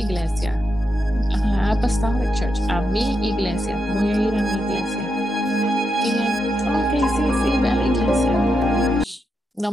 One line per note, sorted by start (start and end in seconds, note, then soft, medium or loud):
0.00 5.37 G#1 medium
0.00 9.04 G#3 medium
0.00 9.04 C4 medium
0.00 5.43 D#4 medium
0.00 0.87 F5 medium
0.00 5.44 G5 medium
0.00 1.11 G#5 soft
0.00 9.04 G#5 medium
0.25 9.04 A#4 medium
5.41 9.04 A#1 medium
6.28 9.04 F4 medium
6.47 9.04 D4 medium
6.74 7.93 G#5 medium
7.02 8.18 C6 soft
7.29 8.43 D6 soft
8.08 9.04 C5 medium
8.08 9.04 D5 medium
8.34 9.04 F5 medium
8.62 9.04 G5 medium